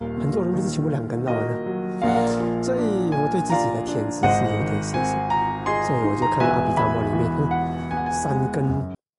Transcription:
Already playing: D#1 D#2 A#4 F5
0.17 A#2
0.54 D#3
1.27 A#3 F#4 A#4 D#5
1.66 F#3
2.02 A#1 A#2 A#4 D5 F5
2.07 F#5
2.14 A#4 D5 F5
2.40 F3
2.78 D4
3.12 G#5
3.50 F4 D5 F5 A#5
3.88 D4
4.23 G#1 G#2 C5 D#5 F#5
4.60 D#3
4.94 C4 G#5
5.30 A#5
5.66 G#4 D#5 G#5 C6
6.04 D#4
6.22 A#5
6.40 E1 E2 B4 E5 G#5
6.76 B2 E5 G#5 B5
7.13 E3
7.51 F#5
7.91 B3 G#5
7.97 F#5
8.06 G#5
8.30 G#3
8.69 F#2

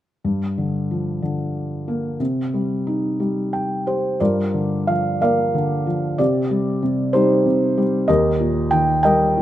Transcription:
0.24 G2
0.58 D3
0.91 F3
1.22 D3
1.88 A#3
2.20 C3
2.54 G3
2.87 D#4
3.20 G3
3.53 G5
3.87 G4 C5
4.20 G2 F4 A#4 D5
4.54 D3
4.87 F3 F5
5.21 A#3 A#4 D5 F5
5.54 D3
5.87 F3
6.18 C3 G4 D5
6.50 G3
6.83 C3
7.13 G3 D#4 G4 C5
7.46 C3
7.78 G3
8.08 D#2 G4 A#4 D#5
8.40 A#2
8.71 D#3 G5
9.03 G3 A#4 D#5 G5
9.37 A#2

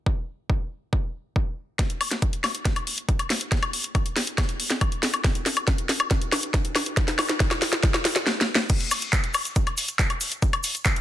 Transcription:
0.06 kick
0.50 kick
0.93 kick
1.36 kick
1.79 kick, snare, closed hi-hat
1.90 closed hi-hat
2.01 open hi-hat, high woodblock
2.11 snare, closed hi-hat
2.22 kick, closed hi-hat
2.33 closed hi-hat
2.44 snare, open hi-hat, high woodblock
2.55 closed hi-hat
2.65 kick, snare, closed hi-hat
2.76 closed hi-hat, high woodblock
2.87 open hi-hat
2.98 closed hi-hat
3.09 kick, closed hi-hat
3.19 closed hi-hat, high woodblock
3.30 snare, open hi-hat
3.41 closed hi-hat
3.52 kick, snare, closed hi-hat
3.63 closed hi-hat, high woodblock
3.73 open hi-hat
3.84 closed hi-hat
3.95 kick, closed hi-hat, high woodblock
4.06 closed hi-hat
4.16 snare, open hi-hat
4.27 closed hi-hat
4.38 kick, snare, closed hi-hat, high woodblock
4.49 closed hi-hat
4.60 open hi-hat
4.70 snare, closed hi-hat
4.81 kick, closed hi-hat, high woodblock
4.92 closed hi-hat
5.03 snare, open hi-hat
5.14 closed hi-hat, high woodblock
5.24 kick, snare, closed hi-hat
5.35 closed hi-hat
5.46 snare, open hi-hat
5.57 closed hi-hat, high woodblock
5.68 kick, snare, closed hi-hat
5.78 closed hi-hat
5.89 snare, open hi-hat
6.00 closed hi-hat, high woodblock
6.11 kick, snare, closed hi-hat
6.22 closed hi-hat
6.32 snare, open hi-hat, high woodblock
6.43 closed hi-hat
6.54 kick, snare, closed hi-hat
6.65 closed hi-hat
6.75 snare, open hi-hat, high woodblock
6.86 closed hi-hat
6.97 kick, snare, closed hi-hat
7.08 snare, closed hi-hat
7.19 snare, open hi-hat, high woodblock
7.29 snare, closed hi-hat
7.40 kick, snare, closed hi-hat
7.51 snare, closed hi-hat, high woodblock
7.62 snare, open hi-hat
7.73 snare, closed hi-hat
7.83 kick, snare, closed hi-hat
7.94 snare, closed hi-hat, high woodblock
8.05 snare, open hi-hat
8.16 snare, closed hi-hat
8.27 snare
8.41 snare
8.55 snare
8.69 kick, closed hi-hat, crash, cabasa
8.81 closed hi-hat
8.91 open hi-hat, cabasa, high woodblock
9.02 closed hi-hat, cabasa
9.13 kick, clap, closed hi-hat, cabasa
9.24 closed hi-hat
9.34 open hi-hat, cabasa, high woodblock
9.45 closed hi-hat, cabasa
9.56 kick, closed hi-hat, cabasa
9.67 closed hi-hat, high woodblock
9.78 open hi-hat, cabasa
9.88 closed hi-hat, cabasa
9.99 kick, clap, closed hi-hat, cabasa
10.10 closed hi-hat, high woodblock
10.21 open hi-hat, cabasa
10.32 closed hi-hat, cabasa
10.42 kick, closed hi-hat, cabasa
10.53 closed hi-hat, high woodblock
10.64 open hi-hat, cabasa
10.75 closed hi-hat, cabasa
10.85 kick, clap, closed hi-hat, cabasa, high woodblock
10.96 closed hi-hat

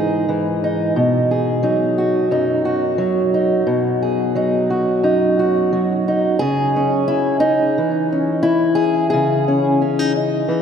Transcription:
Already playing: G#2 E3 D#4 G#4
0.29 E3
0.64 D#4
0.96 B2
1.31 G#4
1.63 F#3 D#4
1.98 F#4
2.31 F#2 D#4
2.65 F#4
2.98 F#3
3.34 D#4
3.67 B2
4.03 G#4
4.35 F#3 D#4
4.70 F#4
5.03 F#2 D#4
5.39 F#4
5.73 F#3
6.08 D#4
6.39 C#3 G#4
6.76 C#4
7.08 E4
7.40 D#4
7.78 E3
8.12 C#4
8.43 E4
8.75 G#4
9.10 C#3 G#4
9.48 C#4
9.82 C#4
9.99 D#4
10.16 D#4
10.48 E3

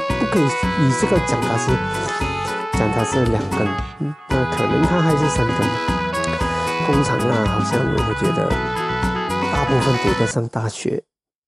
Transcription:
Already playing: C#5
0.09 B1 E3 B3 E4 F#4 B4, kick, snare, muted conga, low agogo, maracas
0.36 E3 B3 E4 F#4 G#4 B4, maracas
0.49 F#4
0.63 F#2 E4, kick, snare, high conga, low agogo, maracas
0.90 E3 B3 E4 F#4 B4, muted conga
1.01 B1 E4 F#4, snare, low agogo
1.05 B3
1.16 G#4, kick, muted conga, maracas
1.29 snare
1.41 B2 E3 B3 E4 F#4 G#4 B4, snare, muted conga, high conga, low agogo, maracas
1.53 B3 E4 F#4 C#5, maracas
1.68 A4 B4, kick, snare, high conga, low agogo, maracas
1.80 G1
1.93 E3 B3 E4 F#4 B4, snare, maracas
2.06 G#4 A4, maracas
2.19 F#1 F#3 A3 C#4 G#4 A4, kick, snare, low agogo, maracas
2.46 F#3 A3 C#4 G#4 B4, maracas
2.60 muted clean electric guitar stroke, maracas
2.73 C#2 F#4, kick, snare, high conga, low conga, low agogo, maracas
2.99 F#3 A3 C#4 G#4, maracas
3.11 F#1 C#4 A4, snare, low agogo, maracas
3.17 A3
3.25 muted clean electric guitar stroke, kick, muted conga, maracas
3.39 snare
3.51 F#2 F#3 A3 C#4 F#4 G#4, snare, muted conga, high conga, low conga, low agogo, maracas
3.64 C#4 G#4, maracas
3.68 A3
3.79 kick, crash
4.29 E2 E3 B3 E4 G#4 B4 E5 G#5 B5, kick, snare, muted conga, low agogo, maracas
4.56 E3 B3 E4 G#4, muted conga, maracas
4.70 E2 B4
4.83 kick, snare, high conga, low agogo, maracas
4.96 B3 E4 G#4
5.09 B1 B3 E4 B4, maracas
5.13 G#4
5.22 G#4, snare, low agogo, maracas
5.35 B4, kick, muted conga, maracas
5.48 E2 G#4, snare
5.61 E3 B3 E4 G#4 B4, snare, high conga, low agogo, maracas
5.65 muted nylon-string guitar stroke
5.75 B3 E4 G#4
5.88 E2 G#4, kick, snare, high conga, low agogo, maracas
6.01 B4
6.13 E3 B3 E4 C#5, muted conga, maracas
6.17 G#4
6.27 E2 B4
6.39 E2 G#4 B4, kick, snare, muted conga, low agogo, maracas
6.66 E3 B3 E4 F#4 G#4, muted conga, maracas
6.80 E3
6.93 G#4, kick, snare, high conga, low agogo, maracas
7.05 B3 E4 G#4 B4
7.17 G#2 E3 B3 E4 G#4, maracas
7.32 B4, snare, low agogo, maracas
7.45 G#4, kick, muted conga, high conga, maracas
7.58 G#2, snare
7.70 E3 B3 E4 G#4 B4, snare, low conga, low agogo, maracas
7.84 C#2 B3 E4 G#4
7.97 G#4, kick, snare, low conga, low agogo, maracas
8.11 B4
8.23 E3 B3 E4 G#4, snare, muted conga, high conga, maracas
8.49 B1 E3 B3 E4 F#4 A4 B4 E5 F#5, kick, snare, low agogo, maracas
8.64 snare
8.76 E3 B3 E4 F#4 G#4, muted conga, maracas
8.89 B1 B4
9.02 kick, snare, high conga, low agogo, maracas
9.14 B3 E4 F#4 G#4
9.27 F#2 E3 B3 E4 F#4 B4, maracas
9.41 F#4, snare, low agogo, maracas
9.55 A4, kick, muted conga, maracas
9.67 B1 G#4, snare
9.80 E3 B3 E4 F#4 G#4 B4, snare, high conga, low agogo, maracas
9.94 B3 E4 F#4
10.07 B1 A4, kick, snare, high conga, low agogo, maracas
10.20 B4

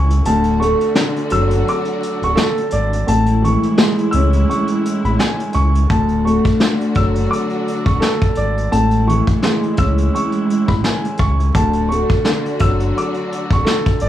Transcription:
Already playing: C#2 A2 E3 G#3 C#4 E4 G#5 C#6
0.10 closed hi-hat
0.24 D1 D2 D3 D4 F#4 A5, closed hi-hat
0.44 closed hi-hat
0.60 A3 C#6, closed hi-hat
0.81 closed hi-hat
0.95 D3, snare
1.16 closed hi-hat
1.30 F#1 F#3 E6, closed hi-hat
1.51 closed hi-hat
1.68 D6, closed hi-hat
1.85 closed hi-hat
2.03 closed hi-hat
2.22 D1 C#6, closed hi-hat
2.36 A4, snare
2.57 closed hi-hat
2.70 G#1 D5, closed hi-hat
2.93 closed hi-hat
3.06 A1 A2 G#3 E4 A5, closed hi-hat
3.26 closed hi-hat
3.42 E3 C#6, closed hi-hat
3.63 closed hi-hat
3.78 G#3, snare
3.98 closed hi-hat
4.11 C#2 C#4 E6, closed hi-hat
4.33 closed hi-hat
4.50 C#6, closed hi-hat
4.67 closed hi-hat
4.85 closed hi-hat
5.04 A1 B5, closed hi-hat
5.19 G#5, snare
5.40 closed hi-hat
5.53 C#2 C#6, closed hi-hat
5.75 closed hi-hat
5.89 D1 D2 D3 D4 F#4 A5, kick, closed hi-hat
6.08 closed hi-hat
6.25 A3 C#6, closed hi-hat
6.45 kick, closed hi-hat
6.60 D3, snare
6.81 closed hi-hat
6.94 F#1 F#3 E6, kick, closed hi-hat
7.15 closed hi-hat
7.31 D6, closed hi-hat
7.50 closed hi-hat
7.68 closed hi-hat
7.86 D1 C#6, kick, closed hi-hat
8.00 A4, snare
8.22 kick, closed hi-hat
8.35 G#1 D5, closed hi-hat
8.57 closed hi-hat
8.71 A1 A2 G#3 E4 A5, closed hi-hat
8.91 closed hi-hat
9.07 E3 C#6, closed hi-hat
9.27 kick, closed hi-hat
9.42 G#3, snare
9.63 closed hi-hat
9.77 C#2 C#4 E6, kick, closed hi-hat
9.98 closed hi-hat
10.15 C#6, closed hi-hat
10.32 closed hi-hat
10.50 closed hi-hat
10.68 A1 B5, kick, closed hi-hat
10.84 G#5, snare
11.04 closed hi-hat
11.17 C#2 C#6, kick, closed hi-hat
11.40 closed hi-hat
11.54 D1 D2 D3 D4 F#4 A5, kick, closed hi-hat
11.73 closed hi-hat
11.89 A3 C#6, closed hi-hat
12.10 kick, closed hi-hat
12.25 D3, snare
12.45 closed hi-hat
12.59 F#1 F#3 E6, kick, closed hi-hat
12.80 closed hi-hat
12.97 D6, closed hi-hat
13.14 closed hi-hat
13.32 closed hi-hat
13.51 D1 C#6, kick, closed hi-hat
13.65 A4, snare
13.86 kick, closed hi-hat
14.00 G#1 D5, closed hi-hat

